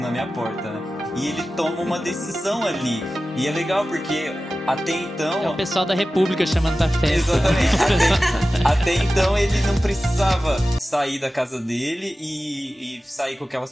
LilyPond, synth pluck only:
\new Staff \with { instrumentName = "Synth pluck" } { \time 4/4 \key bes \mixolydian \tempo 4 = 111 r16 <g' g''>16 r16 <g' g''>16 <f' f''>16 r8 <g' g''>16 r8 <f' f''>8 <f' f''>8. r16 | r16 <f' f''>16 r16 <f' f''>16 <ees' ees''>16 r8 <ees' ees''>16 r8 <g' g''>8 r8 <f' f''>16 r16 | r16 <g' g''>16 r16 <g' g''>16 <f' f''>16 r8 <g' g''>16 r8 <f' f''>8 <ees' ees''>16 r16 <ees' ees''>16 r16 | r16 <f' f''>16 r16 <f' f''>16 <d' d''>16 r8 <d' d''>16 r8 <g' g''>8 r8 <f' f''>16 r16 |
r16 <g' g''>16 r16 <g' g''>16 <f' f''>16 r8 <g' g''>16 r8 <f' f''>8 <f' f''>8. r16 | }